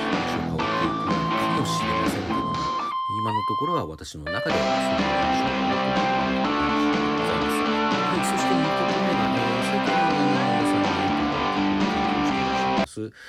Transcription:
0.10 fingered electric bass E1, overdriven electric guitar E2 B2 E3, snare, open hi-hat
0.34 overdriven electric guitar E2 B2, fingered electric bass E2
0.58 fingered electric bass A1, overdriven electric guitar A2 E3 A3, lead electric guitar D6, kick, open hi-hat
0.73 lead electric guitar C6
0.83 fingered electric bass A1, overdriven electric guitar A2 E3, lead electric guitar D6, kick
1.07 fingered electric bass A1, overdriven electric guitar A2 E3, lead electric guitar C6, snare, open hi-hat
1.30 fingered electric bass A1, overdriven electric guitar A2 E3 A3
1.55 fingered electric bass A1, overdriven electric guitar A2 E3, kick, open hi-hat
1.79 fingered electric bass A1, overdriven electric guitar A2 E3 A3
1.95 snare
2.03 fingered electric bass E2, overdriven electric guitar A2 E3, snare, open hi-hat
2.29 fingered electric bass E1, overdriven electric guitar A2 E3, lead electric guitar C6
2.54 kick, crash
2.80 lead electric guitar D6
2.92 lead electric guitar C6
3.29 lead electric guitar C6
4.27 lead electric guitar D5
4.49 fingered electric bass C2, overdriven electric guitar C3 G3 C4, lead electric guitar E5, kick, crash
4.73 fingered electric bass C2, overdriven electric guitar C3 G3 C4, crash
4.78 lead electric guitar E5
4.97 fingered electric bass C2, overdriven electric guitar C3 G3 C4, lead electric guitar D5, snare, crash
5.22 fingered electric bass C2, overdriven electric guitar C3 G3 C4, lead electric guitar C5, kick, crash
5.35 kick
5.46 fingered electric bass C2, overdriven electric guitar C3 G3 C4, lead electric guitar C5, kick, crash
5.70 fingered electric bass C2, overdriven electric guitar C3 G3 C4, lead electric guitar D5, crash
5.96 fingered electric bass C2, overdriven electric guitar C3 G3 C4, lead electric guitar C5, snare, crash
6.20 overdriven electric guitar C3 G3 C4, lead electric guitar C5, crash
6.44 fingered electric bass D2, overdriven electric guitar D3 A3 D4, lead electric guitar A4, kick, crash
6.68 fingered electric bass D2, overdriven electric guitar D3 A3 D4, crash
6.92 fingered electric bass D2, overdriven electric guitar D3 A3 D4, snare, crash
7.17 fingered electric bass A1, overdriven electric guitar D3 A3 D4, kick, crash
7.30 kick
7.41 fingered electric bass D2, overdriven electric guitar D3 A3 D4, kick, crash
7.66 fingered electric bass D2, overdriven electric guitar D3 A3 D4, crash
7.91 fingered electric bass B1, overdriven electric guitar D3 A3 D4, snare, crash
8.15 fingered electric bass C2, overdriven electric guitar C3 G3 C4, kick, crash
8.39 fingered electric bass C2, overdriven electric guitar C3 G3 C4, lead electric guitar D5, crash
8.64 fingered electric bass C2, overdriven electric guitar C3 G3 C4, crash
8.88 fingered electric bass C2, overdriven electric guitar C3 G3 C4, snare, crash
9.12 fingered electric bass C2, overdriven electric guitar C3 G3 C4, kick, crash
9.25 kick
9.36 fingered electric bass C2, overdriven electric guitar C3 G3 C4, lead electric guitar C5, kick, crash
9.61 fingered electric bass C2, overdriven electric guitar C3 G3 C4, crash
9.85 fingered electric bass C2, overdriven electric guitar C3 G3 C4, lead electric guitar B4, snare, crash
10.10 fingered electric bass G1, overdriven electric guitar G2 D3 G3, kick, crash
10.34 fingered electric bass G1, overdriven electric guitar G2 D3 G3, lead electric guitar D5, crash
10.59 fingered electric bass G1, overdriven electric guitar G2 D3 G3, crash
10.83 fingered electric bass G1, overdriven electric guitar G2 D3 G3, snare, crash
11.08 fingered electric bass D2, overdriven electric guitar G2 D3 G3, kick, crash
11.20 kick
11.32 fingered electric bass G1, overdriven electric guitar G2 D3 G3, kick, crash
11.56 fingered electric bass G1, overdriven electric guitar G2 D3 G3, crash
11.80 fingered electric bass D2, overdriven electric guitar G2 D3 G3, snare, crash
12.04 overdriven electric guitar G2 D3 G3, kick, crash
12.28 fingered electric bass C2, overdriven electric guitar C3 G3 C4, kick, crash
12.53 fingered electric bass C2, overdriven electric guitar C3 G3 C4, crash
12.77 fingered electric bass C2, overdriven electric guitar C3 G3 C4, lead electric guitar E5, snare, crash

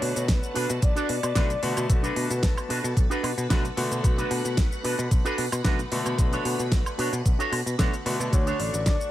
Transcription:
Already playing: grand piano D3 A3 B3 F#4, clean electric guitar D4 F#4 A4 D5, string machine B4 F#5 A5, soft synth lead C#5
0.02 picked electric bass B2, open hi-hat
0.16 picked electric bass B2, closed hi-hat, shaker
0.28 picked electric bass B1, soft synth lead B4, kick, snare, closed hi-hat, shaker
0.42 muted clean electric guitar stroke, shaker
0.54 picked electric bass B2, clean electric guitar D4 F#4 A4 B4, open hi-hat
0.70 picked electric bass B2, closed hi-hat, shaker
0.81 picked electric bass B1, soft synth lead D5, muted clean electric guitar stroke, kick, closed hi-hat, shaker
0.95 clean electric guitar D4 F#4 A4 D5, closed hi-hat, shaker
1.09 picked electric bass B2, open hi-hat
1.23 picked electric bass B2, soft synth lead D5, closed hi-hat, high woodblock, shaker
1.35 picked electric bass B1, grand piano D3 A3 B3 F#4, clean electric guitar D4 F#4 A4 B4, kick, snare, closed hi-hat, shaker
1.50 closed hi-hat, shaker
1.62 picked electric bass B2, grand piano D3 A3 B3 F#4, soft synth lead B4, muted clean electric guitar stroke, open hi-hat
1.77 picked electric bass B2, closed hi-hat, high woodblock, shaker
1.88 picked electric bass B1, grand piano D3 A3 B3 F#4, soft synth lead A4, muted clean electric guitar stroke, kick, closed hi-hat, shaker
2.03 clean electric guitar D4 F#4 A4 B4, closed hi-hat, shaker
2.16 picked electric bass B2, soft synth lead B4, open hi-hat
2.30 picked electric bass B2, closed hi-hat, shaker
2.43 picked electric bass B1, kick, snare, closed hi-hat, shaker
2.56 muted clean electric guitar stroke, high woodblock, shaker
2.69 picked electric bass B2, clean electric guitar D4 F#4 A4 B4, soft synth lead A4, open hi-hat
2.84 picked electric bass B2, closed hi-hat, shaker
2.96 picked electric bass B1, muted clean electric guitar stroke, kick, closed hi-hat, shaker
3.10 clean electric guitar D4 F#4 A4 B4, closed hi-hat, shaker
3.23 picked electric bass B2, open hi-hat, high woodblock
3.38 picked electric bass B2, closed hi-hat, shaker
3.49 picked electric bass B1, grand piano D3 A3 B3 F#4, clean electric guitar D4 F#4 A4 B4, kick, snare, closed hi-hat, shaker
3.65 closed hi-hat, shaker
3.76 picked electric bass B2, grand piano D3 A3 B3 F#4, muted clean electric guitar stroke, open hi-hat
3.92 picked electric bass B2, closed hi-hat, shaker
4.03 picked electric bass B1, grand piano D3 A3 B3 F#4, string machine B5, muted clean electric guitar stroke, kick, closed hi-hat, shaker
4.17 clean electric guitar D4 F#4 A4 B4, closed hi-hat, shaker
4.31 picked electric bass B2, open hi-hat
4.45 picked electric bass B2, closed hi-hat, shaker
4.57 picked electric bass B1, kick, snare, closed hi-hat, shaker
4.71 muted clean electric guitar stroke, shaker
4.83 picked electric bass B2, clean electric guitar D4 F#4 A4 B4, open hi-hat
4.99 picked electric bass B2, closed hi-hat, shaker
5.10 picked electric bass B1, muted clean electric guitar stroke, kick, closed hi-hat, shaker
5.24 clean electric guitar D4 F#4 A4 B4, closed hi-hat, shaker
5.38 picked electric bass B2, open hi-hat
5.52 picked electric bass B2, closed hi-hat, high woodblock, shaker
5.64 picked electric bass B1, grand piano D3 A3 B3 F#4, clean electric guitar D4 F#4 A4 B4, kick, snare, closed hi-hat, shaker
5.79 closed hi-hat, shaker
5.91 picked electric bass B2, grand piano D3 A3 B3 F#4, muted clean electric guitar stroke, open hi-hat
6.06 picked electric bass B2, closed hi-hat, high woodblock, shaker
6.18 picked electric bass B1, grand piano D3 A3 B3 F#4, muted clean electric guitar stroke, kick, closed hi-hat, shaker
6.32 clean electric guitar D4 F#4 A4 C#5, closed hi-hat, shaker
6.45 picked electric bass B2, open hi-hat
6.59 picked electric bass B2, closed hi-hat, shaker
6.72 picked electric bass B1, kick, snare, closed hi-hat, shaker
6.86 muted clean electric guitar stroke, high woodblock, shaker
6.98 picked electric bass B2, clean electric guitar D4 F#4 A4 C#5, open hi-hat
7.13 picked electric bass B2, closed hi-hat, shaker
7.25 picked electric bass B1, muted clean electric guitar stroke, kick, closed hi-hat, shaker
7.39 clean electric guitar D4 F#4 A4 C#5, closed hi-hat, shaker
7.52 picked electric bass B2, open hi-hat, high woodblock
7.66 picked electric bass B2, closed hi-hat, shaker
7.78 picked electric bass B1, grand piano D3 A3 B3 F#4, clean electric guitar D4 F#4 A4 C#5, kick, snare, closed hi-hat, shaker
7.94 closed hi-hat, shaker
8.05 picked electric bass B2, grand piano D3 A3 B3 F#4, muted clean electric guitar stroke, open hi-hat
8.20 picked electric bass B2, closed hi-hat, shaker
8.31 picked electric bass D2, grand piano D3 A3 F#4 D5, string machine A4 F#5 C#6, soft synth lead C#5, muted clean electric guitar stroke, kick, closed hi-hat, shaker
8.46 clean electric guitar D4 F#4 A4 C#5, closed hi-hat, shaker
8.60 picked electric bass A1, soft synth lead D5, open hi-hat
8.74 picked electric bass A1, closed hi-hat, shaker
8.86 picked electric bass D2, kick, snare, closed hi-hat, shaker
8.99 muted clean electric guitar stroke, shaker

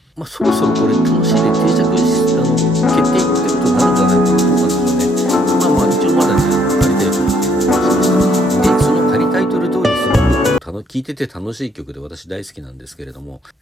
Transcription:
0.41 analog synth pad E3 B3 C#4 A4, tine electric piano A3 C#4, shaker
0.46 tine electric piano E4 F#4
0.63 shaker
0.75 shaker
0.93 shaker
1.06 shaker
1.23 shaker
1.32 tine electric piano A3 C#4
1.36 tine electric piano E4 F#4, shaker
1.54 shaker
1.67 shaker
1.84 shaker
1.97 shaker
2.14 shaker
2.27 shaker
2.44 shaker
2.58 shaker
2.75 shaker
2.83 tine electric piano B3 C#4
2.87 analog synth pad F#3 B3 E4 G#4, tine electric piano E4 G#4, shaker
3.05 shaker
3.19 shaker
3.35 shaker
3.48 shaker
3.66 shaker
3.74 tine electric piano B3 C#4
3.79 tine electric piano E4 G#4, shaker
3.96 shaker
4.08 shaker
4.26 shaker
4.38 shaker
4.57 shaker
4.69 shaker
4.87 shaker
5.00 shaker
5.17 shaker
5.26 analog synth pad G3, tine electric piano C4 D4, shaker
5.30 analog synth pad C4 F4 A4, tine electric piano F4 A4
5.47 shaker
5.61 shaker
5.77 high conga, shaker
5.91 shaker
6.08 shaker
6.17 tine electric piano C4 D4
6.21 tine electric piano F4 A4, shaker
6.38 low conga, shaker
6.51 shaker
6.69 shaker
6.81 high conga, low conga, shaker
6.99 shaker
7.12 shaker
7.28 high conga, shaker
7.42 shaker
7.61 shaker
7.68 tine electric piano B3 D4
7.72 analog synth pad F#3 D4 E4, tine electric piano F#4 A4, shaker
7.90 shaker
8.03 shaker
8.20 high conga, shaker
8.34 shaker
8.50 shaker
8.59 tine electric piano B3 D4
8.64 tine electric piano F#4 A4, high conga, shaker
8.80 low conga, shaker
9.85 nylon-string guitar D5
10.10 tine electric piano C#4 E4
10.14 fretless electric bass B1, analog synth pad C#3 A3 B3 E4, tine electric piano F#4 A4, nylon-string guitar C#5, kick, shaker
10.32 shaker
10.45 nylon-string guitar B4, shaker

